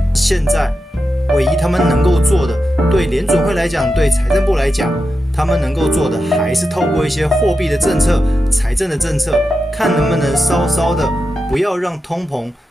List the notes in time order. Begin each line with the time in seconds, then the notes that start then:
Already playing: F1
0.47 D5
0.77 muted upright bass stroke
0.94 C2 C5
1.29 D5
1.47 D#5
1.78 E3 A#3 D4 A4 F5
1.94 C2
2.44 C#2
2.48 C5
2.78 E3 A#3 D4 A4
2.94 G1
3.29 E3 A#3 D4 A4 D5
3.77 F1 E5
3.94 G1
4.30 D5
4.77 B1 E3 A#3 D4 A4
4.94 C2
5.48 D5
5.80 D#3 A3 D4 G4
5.95 F2
6.32 D#5
6.81 D#3 A3 D4 G4 F5
6.96 C2
7.31 D#5
7.80 G1 D#3 A3 C4 F4
7.97 F#1
8.81 muted upright bass stroke
8.98 A1 C5
9.33 D5
9.51 D#5
9.82 E3 A#3 D4 A4 F5, muted upright bass stroke
9.99 C2 E5
10.34 F5
10.51 E3 A#3 D4 A4 G5
10.83 A5
11.00 G1 A#5
11.36 G5
11.50 B1